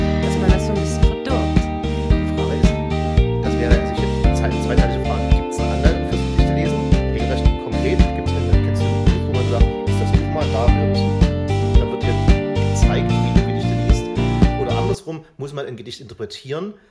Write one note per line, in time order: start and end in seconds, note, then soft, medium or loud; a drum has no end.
0.00 0.18 D#2 loud
0.00 0.36 D#3 medium
0.00 0.36 G3 medium
0.00 0.36 A#3 medium
0.00 0.23 D#4 medium
0.00 0.36 D#4 medium
0.00 0.22 G4 medium
0.00 0.35 G4 loud
0.22 0.45 D#2 medium
0.22 0.50 G4 medium
0.22 0.49 A#4 medium
0.22 open hi-hat medium
0.36 0.90 A#3 soft
0.36 0.89 D#4 medium
0.36 0.88 G4 medium
0.48 0.72 D2 medium
0.48 0.76 D#4 medium
0.48 0.76 A4 medium
0.48 kick medium
0.48 snare medium
0.48 closed hi-hat medium
0.76 1.11 D#2 medium
0.76 1.03 D#4 medium
0.76 1.03 G4 medium
0.76 open hi-hat medium
0.90 1.29 A#3 soft
0.90 1.30 D#4 soft
0.90 1.30 G4 medium
1.03 1.29 G4 medium
1.03 1.30 A#4 medium
1.03 kick loud
1.03 closed hi-hat medium
1.29 1.75 D#2 medium
1.29 1.55 G3 medium
1.29 1.56 A#3 medium
1.29 1.57 D#4 medium
1.29 1.56 D#4 medium
1.29 1.56 G4 medium
1.29 1.57 G4 medium
1.29 open hi-hat medium
1.56 1.82 G3 medium
1.56 1.83 A#3 medium
1.56 1.84 D#4 medium
1.56 1.83 D#4 medium
1.56 1.83 G4 medium
1.56 1.84 G4 medium
1.56 kick loud
1.56 snare loud
1.56 closed hi-hat medium
1.83 2.06 D2 medium
1.83 2.10 G3 medium
1.83 2.11 A#3 medium
1.83 2.10 D#4 medium
1.83 2.09 G4 medium
1.83 2.11 G4 medium
1.83 2.10 A#4 medium
1.83 open hi-hat medium
2.10 2.33 D#2 loud
2.10 2.51 D#3 medium
2.10 2.51 G3 medium
2.10 2.51 A#3 medium
2.10 2.38 D#4 medium
2.10 2.51 D#4 medium
2.10 2.37 G4 medium
2.10 2.50 G4 medium
2.10 kick medium
2.10 closed hi-hat medium
2.37 2.60 D#2 medium
2.37 2.64 G4 medium
2.37 2.64 A#4 medium
2.37 open hi-hat medium
2.51 3.05 A#3 soft
2.51 3.05 D#4 medium
2.51 3.04 G4 medium
2.63 2.87 D2 medium
2.63 2.91 D#4 medium
2.63 2.91 A4 medium
2.63 kick medium
2.63 snare loud
2.63 closed hi-hat medium
2.90 3.14 D#2 medium
2.90 3.18 D#4 soft
2.90 3.17 G4 medium
2.90 open hi-hat medium
3.05 3.44 A#3 soft
3.05 3.45 D#4 soft
3.05 3.45 G4 medium
3.17 3.40 A#1 medium
3.17 3.43 G4 medium
3.17 3.44 A#4 medium
3.17 kick loud
3.17 closed hi-hat medium
3.44 3.90 D2 medium
3.44 3.70 G3 medium
3.44 3.71 A#3 medium
3.44 3.70 D#4 medium
3.44 3.71 D#4 medium
3.44 3.69 G4 medium
3.44 3.71 G4 medium
3.44 open hi-hat medium
3.70 3.96 G3 medium
3.70 3.97 A#3 medium
3.70 3.98 D#4 medium
3.70 3.97 D#4 medium
3.70 3.97 G4 medium
3.70 3.98 G4 medium
3.70 kick loud
3.70 snare loud
3.70 closed hi-hat medium
3.97 4.21 C2 medium
3.97 4.24 G3 medium
3.97 4.25 A#3 medium
3.97 4.25 D#4 medium
3.97 4.24 G4 medium
3.97 4.25 G4 medium
3.97 4.24 A#4 medium
3.97 open hi-hat medium
4.24 4.47 D2 loud
4.24 4.65 D3 medium
4.24 4.65 F3 medium
4.24 4.65 C4 medium
4.24 4.51 D4 medium
4.24 4.64 D4 medium
4.24 4.51 F4 medium
4.24 4.63 A4 medium
4.24 kick loud
4.24 closed hi-hat medium
4.51 4.74 D2 medium
4.51 4.77 F4 medium
4.51 4.78 A4 medium
4.51 open hi-hat medium
4.64 5.19 C4 soft
4.64 5.19 D4 medium
4.64 5.17 A4 medium
4.77 5.01 C2 medium
4.77 5.04 D4 medium
4.77 5.05 G4 medium
4.77 kick medium
4.77 snare loud
4.77 closed hi-hat medium
5.04 5.39 D2 medium
5.04 5.32 D4 medium
5.04 5.30 F4 medium
5.04 open hi-hat medium
5.19 5.57 C4 soft
5.19 5.58 D4 soft
5.19 5.59 A4 medium
5.30 5.57 F4 medium
5.30 5.58 A4 medium
5.30 kick loud
5.30 closed hi-hat medium
5.58 6.04 D2 medium
5.58 5.83 F3 medium
5.58 5.84 C4 medium
5.58 5.85 D4 medium
5.58 5.84 F4 medium
5.58 5.85 A4 medium
5.58 open hi-hat medium
5.85 6.11 F3 medium
5.85 6.12 C4 medium
5.85 6.12 D4 medium
5.85 6.12 F4 medium
5.85 6.12 A4 medium
5.85 kick loud
5.85 snare medium
5.85 closed hi-hat medium
6.11 6.34 C2 medium
6.11 6.37 F3 medium
6.11 6.37 C4 medium
6.11 6.37 D4 medium
6.11 6.38 F4 medium
6.11 6.39 A4 medium
6.11 6.38 A4 medium
6.11 open hi-hat medium
6.38 6.62 D2 loud
6.38 6.78 D3 medium
6.38 6.79 F3 medium
6.38 6.79 C4 medium
6.38 6.78 D4 loud
6.38 6.66 D4 medium
6.38 6.65 F4 medium
6.38 6.77 A4 medium
6.38 kick loud
6.38 closed hi-hat medium
6.65 6.88 D2 medium
6.65 6.92 F4 medium
6.65 6.92 A4 medium
6.65 open hi-hat medium
6.78 7.32 C4 soft
6.78 7.32 D4 medium
6.78 7.30 A4 medium
6.92 7.15 C2 medium
6.92 7.19 D4 medium
6.92 7.19 G4 medium
6.92 kick medium
6.92 snare medium
6.92 closed hi-hat medium
7.18 7.54 D2 medium
7.18 7.47 D4 medium
7.18 7.46 F4 medium
7.18 open hi-hat medium
7.32 7.71 C4 soft
7.32 7.72 D4 soft
7.32 7.72 A4 medium
7.45 7.72 F4 medium
7.45 7.73 A4 medium
7.45 kick loud
7.45 closed hi-hat medium
7.72 8.18 D2 medium
7.72 7.98 F3 medium
7.72 7.98 C4 medium
7.72 7.99 D4 medium
7.72 7.99 F4 medium
7.72 7.99 A4 medium
7.72 open hi-hat medium
7.99 8.25 F3 medium
7.99 8.25 C4 medium
7.99 8.26 D4 medium
7.99 8.27 D4 medium
7.99 8.26 F4 medium
7.99 8.26 A4 medium
7.99 kick loud
7.99 snare loud
7.99 closed hi-hat medium
8.26 8.49 F1 medium
8.26 8.52 F3 medium
8.26 8.52 C4 medium
8.26 8.52 D4 medium
8.26 8.53 F4 medium
8.26 8.54 A4 medium
8.26 open hi-hat medium
8.51 8.76 G1 loud
8.51 8.92 G2 medium
8.51 8.93 D3 medium
8.51 8.93 G3 medium
8.51 8.93 A#3 medium
8.51 8.91 D4 loud
8.51 8.80 D4 medium
8.51 8.80 G4 medium
8.51 kick loud
8.51 closed hi-hat medium
8.79 9.02 G1 medium
8.79 9.07 G4 medium
8.79 9.06 A#4 medium
8.79 open hi-hat medium
8.92 9.47 G3 soft
8.92 9.47 A#3 medium
8.92 9.45 D4 medium
9.06 9.29 F1 medium
9.06 9.34 D4 medium
9.06 9.33 A4 medium
9.06 kick medium
9.06 snare loud
9.06 closed hi-hat medium
9.33 9.67 G1 medium
9.33 9.60 E4 medium
9.33 9.60 G4 medium
9.33 open hi-hat medium
9.46 9.86 G3 soft
9.46 9.87 A#3 medium
9.46 9.87 D4 medium
9.60 9.87 G4 medium
9.60 9.87 A#4 medium
9.60 kick loud
9.60 closed hi-hat medium
9.87 10.33 G1 medium
9.87 10.12 D3 medium
9.87 10.13 G3 medium
9.87 10.14 A#3 medium
9.87 10.14 D4 medium
9.87 10.15 E4 soft
9.87 10.12 G4 medium
9.87 open hi-hat medium
10.13 10.39 D3 medium
10.13 10.39 G3 medium
10.13 10.40 A#3 medium
10.13 10.41 D4 medium
10.13 10.40 D4 medium
10.13 10.40 G4 medium
10.13 kick loud
10.13 snare loud
10.13 closed hi-hat medium
10.40 10.64 F1 medium
10.40 10.66 D3 medium
10.40 10.67 G3 medium
10.40 10.67 A#3 medium
10.40 10.68 D4 medium
10.40 10.67 G4 medium
10.40 10.68 A#4 medium
10.40 open hi-hat medium
10.67 10.91 G1 loud
10.67 11.08 G2 medium
10.67 11.08 D3 medium
10.67 11.08 G3 medium
10.67 11.07 A#3 medium
10.67 10.95 D4 medium
10.67 11.06 D4 loud
10.67 10.94 G4 loud
10.67 kick loud
10.67 closed hi-hat medium
10.94 11.18 G1 medium
10.94 11.22 G4 medium
10.94 11.21 A#4 medium
10.94 open hi-hat medium
11.08 11.61 G3 soft
11.08 11.62 A#3 soft
11.08 11.60 D4 medium
11.21 11.44 F1 medium
11.21 11.49 D4 medium
11.21 11.49 A4 medium
11.21 kick medium
11.21 snare medium
11.21 closed hi-hat medium
11.48 11.83 G1 medium
11.48 11.75 E4 soft
11.48 11.75 G4 medium
11.48 open hi-hat medium
11.60 12.01 G3 soft
11.60 12.02 A#3 medium
11.60 12.01 D4 medium
11.74 12.02 G4 medium
11.74 12.02 A#4 medium
11.74 kick loud
11.74 closed hi-hat medium
12.01 12.37 G1 medium
12.01 12.27 D3 medium
12.01 12.28 G3 medium
12.01 12.28 A#3 medium
12.01 12.29 D4 medium
12.01 12.30 E4 medium
12.01 12.28 G4 medium
12.01 open hi-hat medium
12.28 12.55 D3 medium
12.28 12.56 G3 medium
12.28 12.56 A#3 medium
12.28 12.56 D4 medium
12.28 12.57 D4 medium
12.28 12.56 G4 medium
12.28 kick loud
12.28 snare loud
12.28 closed hi-hat medium
12.55 12.79 G1 medium
12.55 12.82 D3 medium
12.55 12.83 G3 medium
12.55 12.83 A#3 medium
12.55 12.83 D4 medium
12.55 12.83 G4 medium
12.55 12.83 A#4 medium
12.55 open hi-hat medium
12.82 13.05 A#1 loud
12.82 13.23 A#2 medium
12.82 13.23 D3 medium
12.82 13.24 F3 medium
12.82 13.23 A#3 loud
12.82 13.10 D4 medium
12.82 13.22 D4 medium
12.82 13.10 F4 medium
12.82 kick loud
12.82 closed hi-hat medium
13.09 13.32 A#1 medium
13.09 13.37 F4 medium
13.09 13.37 A4 medium
13.09 open hi-hat medium
13.23 13.78 F3 soft
13.23 13.77 A#3 medium
13.23 13.75 D4 medium
13.35 13.59 A1 medium
13.35 13.63 D4 medium
13.35 13.63 G4 medium
13.35 kick medium
13.35 snare loud
13.35 closed hi-hat medium
13.63 13.98 A#1 medium
13.63 13.91 D4 medium
13.63 13.90 F4 medium
13.63 open hi-hat medium
13.77 14.16 F3 soft
13.77 14.17 A#3 soft
13.77 14.17 D4 medium
13.89 14.16 F4 medium
13.89 14.17 A4 medium
13.89 kick loud
13.89 closed hi-hat medium
14.15 14.62 A#1 medium
14.15 14.42 D3 medium
14.15 14.43 F3 medium
14.15 14.44 A#3 medium
14.15 14.44 D4 medium
14.15 14.44 E4 medium
14.15 14.43 G4 medium
14.15 open hi-hat medium
14.42 14.69 D3 medium
14.42 14.70 F3 medium
14.42 14.71 A#3 medium
14.42 14.71 D4 medium
14.42 14.70 G4 medium
14.42 kick loud
14.42 snare loud
14.42 closed hi-hat medium
14.69 14.93 A1 medium
14.69 14.95 D3 medium
14.69 14.95 F3 medium
14.69 14.95 A#3 medium
14.69 14.95 D4 medium
14.69 14.95 G4 medium
14.69 14.95 A#4 medium
14.69 open hi-hat medium